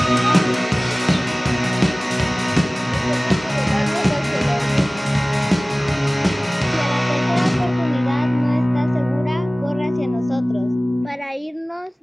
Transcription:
Already playing: B2 F#3 F#4 B4 D#5 D#6
0.00 B3 D#4 F#4
0.08 B2
0.17 B1 B2 F#3 B3 D#4 F#4, ride
0.27 B1
0.35 B2 F#3 B3 D#4 F#4, snare, clap, ride
0.45 B2
0.54 B1 B2 F#3 B3 D#4 F#4, ride
0.71 B1 B2 F#3 B3 D#4 F#4, kick, crash
0.90 B2 F#3 B3 D#4 F#4, closed hi-hat
1.00 closed hi-hat
1.08 F#2 B2 F#3 B3 D#4 F#4, kick, snare, closed hi-hat
1.19 B1
1.27 D#2 B2 F#3 B3 D#4 F#4, closed hi-hat
1.45 B2 F#3 B3 D#4 F#4, kick, closed hi-hat
1.64 B1 B2 F#3 B3 D#4 F#4, closed hi-hat
1.73 closed hi-hat
1.81 B2 F#3 B3 D#4 F#4, kick, snare, closed hi-hat
2.00 B2 F#3 B3 D#4 F#4, closed hi-hat
2.10 B1, closed hi-hat
2.18 B2 F#3 B3 D#4 F#4, kick, closed hi-hat
2.36 B2 F#3 B3 D#4 F#4, closed hi-hat
2.47 G#1, closed hi-hat
2.55 B2 F#3 B3 D#4 F#4, kick, snare, closed hi-hat
2.74 B1 B2 F#3 B3 D#4 F#4, closed hi-hat
2.85 B1
2.93 B2 F#3 B3 D#4 F#4, kick, closed hi-hat
3.03 B2
3.11 B2 F#3 B3 D#4 F#4, closed hi-hat
3.30 B2 F#3 B3 D#4 F#4, kick, snare, closed hi-hat
3.49 C#2 C#3 G#3 C#4 D#4 G#4, closed hi-hat
3.58 closed hi-hat
3.67 C#2 C#3 G#3 C#4 D#4 G#4, kick, closed hi-hat
3.85 C#3 G#3 C#4 D#4 G#4, closed hi-hat
3.96 closed hi-hat
4.03 G#1 C#3 G#3 C#4 D#4 G#4, kick, snare, closed hi-hat
4.14 C#2
4.22 D#2 C#3 G#3 C#4 D#4 G#4, closed hi-hat
4.33 snare
4.40 C#3 G#3 C#4 D#4 G#4, kick, closed hi-hat
4.58 C#2 C#3 G#3 C#4 D#4 G#4, closed hi-hat
4.69 closed hi-hat
4.77 C#3 G#3 C#4 D#4 G#4, kick, snare, closed hi-hat
4.95 C#3 G#3 C#4 D#4 G#4, closed hi-hat
5.05 C#2, closed hi-hat
5.14 C#3 G#3 C#4 D#4 G#4, kick, closed hi-hat
5.32 C#3 G#3 C#4 D#4 G#4, closed hi-hat
5.42 A#1, closed hi-hat
5.49 C#3 G#3 C#4 D#4 G#4, kick, snare, closed hi-hat
5.69 C#2 C#3 G#3 C#4 D#4 G#4, closed hi-hat
5.79 C#2
5.87 C#3 G#3 C#4 D#4 G#4, kick, closed hi-hat
5.97 C#3
6.06 F#1 C#3 G#3 C#4 D#4 G#4, closed hi-hat
6.25 G#1 C#3 G#3 C#4 D#4 G#4, kick, snare, closed hi-hat
6.43 A#1 C#3 G#3 C#4 D#4 G#4, closed hi-hat
6.52 closed hi-hat
6.61 B1 B2 F#3 B3 D#4 F#4, kick, crash
7.36 snare
7.45 snare
7.54 kick

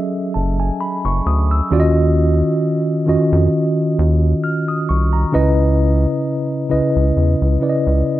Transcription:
Already playing: F#3 C#4 G#4 A4 D#5 E5
0.34 F#1 A5
0.60 G#5
0.81 B5
1.05 F#1 C#6
1.26 D2 D#6
1.51 E6
1.71 D#2 D#3 C#4 F4 F#4 D5
1.80 D#5
3.06 F2 D#3 C#4 F4 F#4 D#5
3.32 F2
3.99 D#2
4.44 F6
4.68 D#6
4.89 C2 C#6
5.13 A#5
5.32 C#2 C#3 C#4 E4 B4 D#5
6.69 C#2 C#3 C#4 E4 B4 D#5
6.96 C#2
7.17 E2
7.42 C#2
7.60 C#3 C#4 E4 B4 D5
7.69 D#5
7.87 C#2

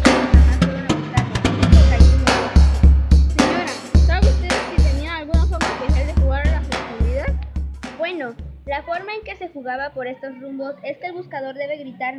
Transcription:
0.06 snare, clap, closed hi-hat, tambourine
0.34 kick, open hi-hat
0.52 closed hi-hat
0.61 high tom
0.89 mid tom
1.17 mid tom
1.35 mid tom
1.45 floor tom
1.62 floor tom
1.72 kick, crash, tambourine
2.00 kick, closed hi-hat, tambourine
2.18 closed hi-hat
2.28 snare, clap, closed hi-hat, tambourine
2.56 kick, open hi-hat, tambourine
2.74 closed hi-hat
2.83 kick, closed hi-hat
3.11 kick, closed hi-hat, tambourine
3.29 closed hi-hat
3.39 snare, clap, closed hi-hat, tambourine
3.67 open hi-hat, tambourine
3.85 closed hi-hat
3.95 kick, closed hi-hat, tambourine
4.22 kick, snare, closed hi-hat, tambourine
4.41 closed hi-hat
4.50 snare, clap, closed hi-hat, tambourine
4.78 kick, open hi-hat, tambourine
4.97 closed hi-hat
5.06 closed hi-hat
5.34 kick, closed hi-hat, tambourine
5.52 closed hi-hat
5.61 snare, clap, closed hi-hat, tambourine
5.89 kick, open hi-hat, tambourine
6.08 closed hi-hat
6.17 kick, closed hi-hat
6.45 kick, snare, closed hi-hat
6.63 closed hi-hat
6.73 snare, clap, closed hi-hat
7.00 kick, open hi-hat
7.19 closed hi-hat
7.28 kick, closed hi-hat
7.56 kick, closed hi-hat
7.74 closed hi-hat
7.84 snare, clap, closed hi-hat
8.11 open hi-hat
8.29 closed hi-hat
8.39 kick, closed hi-hat
8.67 kick, closed hi-hat
8.85 closed hi-hat
8.95 snare, clap, closed hi-hat
9.23 kick, open hi-hat
9.41 closed hi-hat
9.50 closed hi-hat
9.78 kick, closed hi-hat
9.96 closed hi-hat

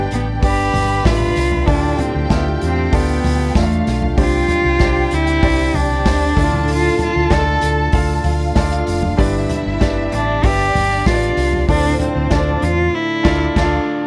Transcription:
Already playing: G2 D3 B3 D4 G4 B4 D5 G5
0.11 A1 B3, hi-hat pedal, open hi-hat
0.41 G1 D4 G4 B4 D5 B5, kick, hi-hat pedal, open hi-hat
0.74 G1, floor tom, hi-hat pedal, open hi-hat
1.03 A1 D4 F4 G4 B4 E5, kick, snare, hi-hat pedal, open hi-hat
1.20 floor tom
1.36 C2, snare, hi-hat pedal, open hi-hat
1.52 floor tom
1.65 D2 A2 D3 A3 D4 E4 F4 G4 A4 D5 G5, kick, hi-hat pedal, open hi-hat
1.73 F4
1.98 C4, floor tom, hi-hat pedal, open hi-hat
2.15 D2
2.29 D2 B3 D4 F4 A4 E5, kick, snare, hi-hat pedal, open hi-hat
2.61 E2 C4, hi-hat pedal, open hi-hat
2.92 D2 B3 D4 F4 A4 D5, kick, hi-hat pedal, open hi-hat
3.24 D2, floor tom, hi-hat pedal, open hi-hat
3.40 open hi-hat
3.55 E2 A3 D4 F4 A4 E5 F5, kick, snare, hi-hat pedal, open hi-hat
3.63 F5
3.71 hi-hat pedal
3.87 B1, snare, hi-hat pedal, open hi-hat
4.02 floor tom
4.17 C2 G2 C4 D4 F4 G4 C5 D5 G5, kick, hi-hat pedal, open hi-hat
4.48 floor tom, hi-hat pedal, open hi-hat
4.65 C2
4.79 C2 D4 G4 C5 D5, kick, snare, hi-hat pedal, open hi-hat
4.96 open hi-hat
5.11 D2 E4, hi-hat pedal, open hi-hat
5.27 hi-hat pedal
5.42 C2 D4 G4 C5 D5, kick, hi-hat pedal, open hi-hat
5.74 C2 D4, floor tom, hi-hat pedal, open hi-hat
6.05 D2 D4 G4 C5 D5, kick, snare, hi-hat pedal, open hi-hat
6.36 D2 A2 A3 D4 E4 F4 A4 D5 A5, kick, hi-hat pedal, open hi-hat
6.43 F4
6.52 floor tom
6.68 F4, hi-hat pedal, open hi-hat
6.99 floor tom, hi-hat pedal, open hi-hat
7.03 F4
7.16 D2
7.30 D2 D4 F4 A4 D5, kick, snare, hi-hat pedal, open hi-hat
7.61 D2, hi-hat pedal, open hi-hat
7.92 D2 D4 F4 A4 F5, kick, hi-hat pedal, open hi-hat
8.24 D2 F4 F5, floor tom, hi-hat pedal, open hi-hat
8.39 open hi-hat
8.55 D2 D4 F4 A4 D5, kick, snare, hi-hat pedal, open hi-hat
8.72 hi-hat pedal
8.87 F1, hi-hat pedal, open hi-hat
9.03 floor tom
9.17 G1 G2 D3 B3 D4 E4 G4 B4 D5 E5, kick, hi-hat pedal, open hi-hat
9.49 floor tom, hi-hat pedal, open hi-hat
9.66 G1
9.80 G1 D4 G4 B4 D5, kick, snare, hi-hat pedal, open hi-hat
10.12 A1 D4, hi-hat pedal, open hi-hat
10.43 G1 D4 G4 B4 D5 E5, kick, hi-hat pedal, open hi-hat
10.75 G1, floor tom, hi-hat pedal, open hi-hat
10.91 open hi-hat
11.05 A1 D4 F4 G4 B4 D5, kick, snare, hi-hat pedal, open hi-hat
11.21 hi-hat pedal
11.37 C2, hi-hat pedal, open hi-hat
11.53 floor tom
11.68 D2 A2 A3 C4 D4 F4 A4 C5 D5, kick, hi-hat pedal, open hi-hat
11.99 C4, floor tom, hi-hat pedal, open hi-hat
12.16 D2
12.30 D2 D4 F4 A4 D5, kick, snare, hi-hat pedal, open hi-hat
12.62 E2 F4, hi-hat pedal, open hi-hat
12.94 E4
13.23 D2 D4 F4 A4 D5 F5, kick, snare, crash
13.55 D2 D4 F4 A4 D5 F5, kick, snare, crash
13.62 F4

